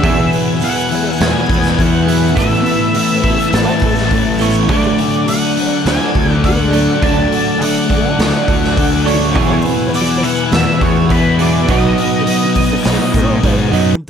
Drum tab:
HH |o-o-o-o-o-o-o-o-|o-o-o-o-o-o-o-o-|o-o-o-o-o-o-o-o-|o-o-o-o-o-o-o-o-|
SD |--------o--o----|--------o--o----|--------o-------|--------o--o----|
BD |o---------o-o---|o-----o---o-o---|o---------o-o---|o-----o---o-o---|

HH |o-o-o-o-o-o-o-o-|o-o-o-o-o-o-o-o-|
SD |--------o-------|--------o-------|
BD |o---------o-o---|o-----o---o-o---|